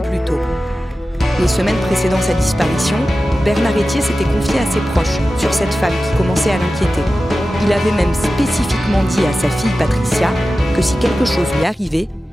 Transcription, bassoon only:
0.03 A3
0.28 B3
1.22 D4
1.34 B3
1.46 A3
1.59 F#3
2.52 E3
2.75 D3
2.98 C#3
3.34 C#3
4.97 B3
5.07 F#3
5.20 A3
5.31 B3
5.43 F#3
5.54 A3
5.67 A3
6.84 B3
6.96 F#3
7.08 G#3
7.20 B3
7.32 F#3
7.42 G#3
7.54 G#3
9.89 B3
10.12 A3
10.59 E3
10.81 B2
11.29 C#3

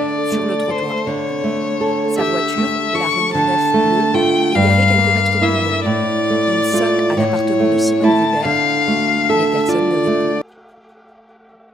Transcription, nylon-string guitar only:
Already playing: D3 D4 A4
0.32 A3
0.69 A4
1.07 D3
1.44 A3
1.81 A4
2.19 G4
2.58 A3
2.95 A4
3.35 D3
3.74 A3
4.14 A3 F4
4.55 G2
4.98 A#3
5.41 A#3 E4
5.86 A2
6.30 A3
6.74 A3 F4
7.17 A2
7.60 A3
8.03 A3 E4
8.45 D3
8.88 A3
9.30 A4
9.68 F4
10.07 A3

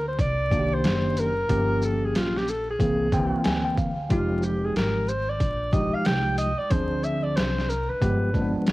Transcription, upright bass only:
Already playing: D2
0.19 C2
0.84 F#1
1.50 G1
2.15 A#1
2.80 C2
3.33 muted upright bass stroke
3.45 D2
4.11 F1
4.76 G#1
5.41 A#1
5.94 muted upright bass stroke
6.06 C2
6.60 muted upright bass stroke
6.71 D2
7.37 C2
7.90 muted upright bass stroke
8.02 G1
8.55 muted upright bass stroke
8.68 B1

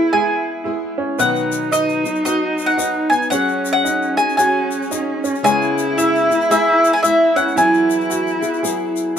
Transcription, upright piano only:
Already playing: E4
0.12 G#4
0.64 E4
0.98 C#4
1.18 B3
1.71 D#4
2.25 F#4
2.78 D#4
3.11 B3
3.32 C#4
3.84 D#4
4.38 F#4
4.91 D#4
5.24 C#4
5.45 C#4
5.98 E4
6.51 G#4
7.04 E4
7.36 C#4
7.56 E4
8.10 F#4
8.63 G#4

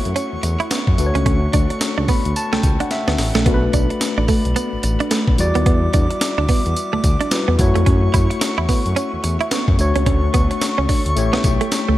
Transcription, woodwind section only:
Already playing: A4 E5 F#5 C#6
0.99 D4
3.46 D5 B5
5.39 G3 E5 D6
7.59 A4 E5 F#5 C#6
9.79 D4 A4 F#5 C#6
11.17 E5 G5

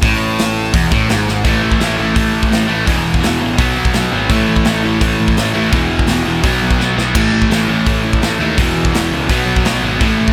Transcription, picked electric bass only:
0.03 A1
0.74 E1
0.92 A1
1.09 G#1
1.45 A1
1.63 A1
1.81 A1
1.99 A1
2.16 A1
2.34 A1
2.52 A1
2.70 A1
2.88 E1
3.05 E1
3.23 E1
3.42 A1
3.58 B1
3.76 B1
3.95 B1
4.12 G#1
4.30 A1
4.48 A1
4.67 A1
4.84 A1
5.02 A1
5.20 A1
5.38 A1
5.55 A1
5.73 E1
5.90 E1
6.07 E1
6.26 E1
6.44 B1
6.62 B1
6.79 B1
6.97 B1
7.15 A1
7.33 A1
7.50 A1
7.69 A1
7.87 A1
8.05 A1
8.22 A1
8.39 D#2
8.58 E1
8.76 E1
8.94 E1
9.12 C#2
9.30 B1
9.46 B1
9.64 B1
9.83 G#1
10.01 A1
10.19 A1

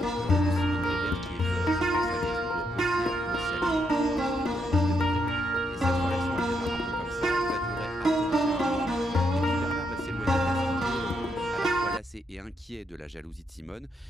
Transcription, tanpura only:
Already playing: A#2 F3 A#3
0.17 A#2
0.78 F3
1.41 A#3
2.03 A#3
2.65 A#2
3.27 F3
3.89 A#3
4.52 A#3
5.13 A#2
5.75 F3
6.38 A#3
7.00 A#3
7.62 A#2
8.23 F3
8.84 A#3
9.46 A#3
10.08 A#2
10.70 F3
11.32 A#3
11.93 A#3

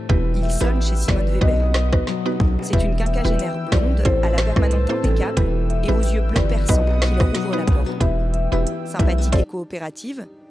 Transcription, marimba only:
0.43 E5
1.09 D5
1.42 D#5
2.73 E5
3.06 E5
3.25 E5
3.72 D5
4.05 C5
4.57 B4
5.04 A4
5.70 E5
6.36 D5
6.69 D#5
8.01 E5
8.34 E5
8.52 E5
9.00 E5
9.33 D5

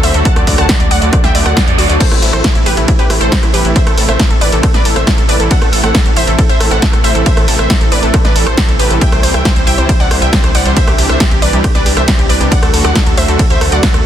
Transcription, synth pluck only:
0.03 C5 E5
0.15 A4
0.25 F#5 A5
0.36 D5
0.47 D5
0.58 F#5 A5
0.69 D5
0.80 D5
0.91 D5 F#5
1.02 D5
1.13 D5
1.24 E5 G5
1.35 D5
1.46 D5 F#5
1.57 D5
1.67 D5
1.78 F#4 D5
1.89 D5
2.00 A4 C5
2.11 E4
2.22 E4
2.33 A4 C5
2.44 E4
2.55 E4
2.66 G4 B4
2.77 E4
2.88 E4
2.99 G4 B4
3.10 E4
3.21 A4 C5
3.31 E4
3.43 E4
3.54 G4 B4
3.65 E4
3.76 C5 E5
3.87 A4
3.98 A4
4.09 C5 E5
4.20 A4
4.30 A4
4.41 B4 D5
4.52 A4
4.63 A4
4.74 B4 D5
4.85 A4
4.96 C5 E5
5.07 A4
5.18 A4
5.29 B4 D5
5.40 A4
5.51 A4 F#5
5.62 A4
5.72 A4
5.83 A4 F#5
5.94 A4
6.06 A4
6.17 C5 E5
6.27 A4
6.38 A4
6.49 C5 E5
6.60 A4
6.71 A4 F#5
6.82 A4
6.93 A4
7.04 C5 E5
7.15 A4
7.26 C5 E5
7.37 A4
7.48 A4
7.59 C5 E5
7.70 A4
7.81 A4
7.92 B4 D5
8.03 A4
8.14 A4
8.25 B4 D5
8.36 A4
8.46 A4 C5
8.68 A4
8.79 G4 B4
8.90 A4
9.01 E5 G5
9.12 C5
9.23 C5
9.34 E5 G5
9.45 C5
9.56 C5
9.67 E5 G5
9.78 C5
9.89 C5
10.00 D5 F#5
10.11 C5
10.22 E5 G5
10.44 C5
10.55 D5 F#5
10.66 C5
10.77 C5 E5
10.88 G4
10.99 G4
11.10 C5 E5
11.20 G4
11.31 G4
11.42 B4 D5
11.53 G4
11.64 G4
11.75 B4 D5
11.86 G4
11.97 C5 E5
12.08 G4
12.19 G4
12.29 B4 D5
12.40 G4
12.51 D5 F#5
12.62 A4
12.73 A4
12.84 D5 F#5
12.96 A4
13.07 A4
13.17 C5 E5
13.28 A4
13.40 A4
13.50 C5 E5
13.61 A4
13.72 D5 F#5
13.94 A4

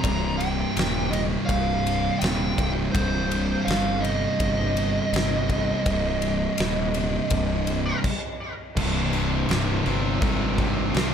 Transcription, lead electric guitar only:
Already playing: A#5
0.38 G5
1.11 D#5
1.46 F5
2.19 G5
2.92 C5
3.65 F5
4.00 D#5

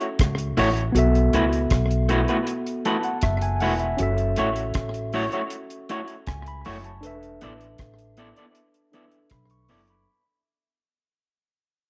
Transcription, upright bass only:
0.20 C#2
0.57 A1
0.95 B1
1.33 C#2
1.71 B1
3.23 F#1
3.62 E1
4.00 F#1
4.38 A1
4.75 A1
6.28 C#2
6.66 F#1
7.04 E1
7.43 A1
7.80 A1
9.31 B1
9.71 F#1

